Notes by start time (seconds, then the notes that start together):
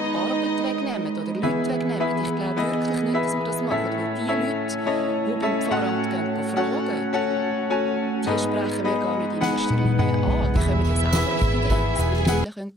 Already playing: D#3 G#3 B3 D#4 B4 C#5 D#5
1.43 E3 B3 E4 G#4 B4 E5
2.00 B3 E4 G#4 B4 E5
2.56 B3 E4 G#4 B4 D#5
3.14 B3 E4 G#4 B4 E5
3.70 A2 A3 C#4 E4 A4 C#5 E5
4.28 C#4 E4 A4 C#5 E5
4.86 C#4 E4 A4 C#5 D#5
5.42 C#4 E4 A4 C#5 E5
5.71 A2 A3 C#4 F#4 A4 C#5 F#5
6.56 C#4 F#4 A4 C#5 F#5
7.13 C#4 F#4 A4 C#5 F#5
7.70 C#4 F#4 A4 C#5 G#5
8.26 G#2 G#3 B3 D#4 G#4 B4 D#5
8.84 B3 D#4 G#4 B4 D#5
9.41 B3 D#4 G#4 B4 F#5, snare
9.70 high tom
9.85 high tom
9.99 B3 D#4 G#4 B4 F#5, mid tom
10.27 floor tom
10.42 floor tom
10.55 E1 E3 B3 E4 G#4 B4 E5, kick, ride, tambourine
10.69 ride
10.84 ride, tambourine
10.99 ride
11.13 B3 E4 G#4 B4 E5, snare, ride, tambourine
11.28 ride
11.41 G#1, kick, ride, tambourine
11.56 ride
11.70 B3 E4 G#4 B4 E5, kick, ride, tambourine
11.98 E1 G#4 G#5, ride, tambourine
12.13 snare, ride
12.26 B3 E4 G#4 B4 F#5, snare, ride, tambourine
12.41 ride